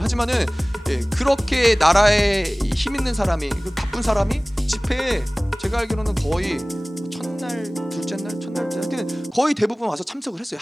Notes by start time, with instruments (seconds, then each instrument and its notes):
0.06 log drum bass D2, kick, shaker
0.21 shaker
0.32 log drum bass D2, open hi-hat, shaker
0.47 cross-stick, shaker
0.59 kick, shaker
0.74 cross-stick, shaker
0.86 log drum bass D2, open hi-hat, shaker
1.01 shaker
1.12 kick, shaker
1.27 cross-stick, shaker
1.39 log drum bass C2, kick, open hi-hat, shaker
1.54 shaker
1.65 kick, clap, shaker
1.81 cross-stick, shaker
1.92 log drum bass G1, open hi-hat, shaker
2.07 mid tom
2.18 log drum bass G1, kick, shaker
2.34 shaker
2.45 open hi-hat, shaker
2.60 log drum bass F1, shaker
2.72 kick, shaker
2.87 cross-stick, shaker
2.98 log drum bass G1, cross-stick, open hi-hat, shaker
3.14 shaker
3.25 kick, shaker
3.40 shaker
3.51 log drum bass A1, kick, cross-stick, open hi-hat, shaker
3.66 shaker
3.78 log drum bass G1, kick, clap, shaker
3.93 cross-stick, shaker
4.04 log drum bass G1, open hi-hat, shaker
4.20 log drum bass G1, mid tom
4.31 log drum bass G1, kick, shaker
4.46 shaker
4.57 log drum bass G1, open hi-hat, shaker
4.73 cross-stick, shaker
4.84 kick, shaker
4.99 cross-stick, shaker
5.11 log drum bass G1, cross-stick, open hi-hat, shaker
5.26 shaker
5.37 log drum bass G2, kick, shaker
5.52 cross-stick, shaker
5.63 log drum bass C2, kick, open hi-hat, shaker
5.79 shaker
5.90 kick, high tom, shaker
6.06 log drum bass A#1, shaker
6.17 log drum bass G1, mid tom, open hi-hat, shaker
6.32 log drum bass G1, floor tom, shaker
6.42 tine electric piano F3 C4 D4 E4 G4, shaker
6.51 tine electric piano A4
6.59 shaker
6.70 shaker
6.85 shaker
6.97 shaker
7.12 shaker
7.22 tine electric piano F3 C4 D4 E4 C5, shaker
7.39 shaker
7.49 shaker
7.65 shaker
7.75 tine electric piano F3 C4 D4 E4 A4, shaker
7.91 shaker
8.02 shaker
8.18 shaker
8.29 shaker
8.55 tine electric piano F3 C4 D4 E4 C5, shaker
8.71 shaker
8.82 shaker
8.97 shaker
9.09 shaker
9.24 shaker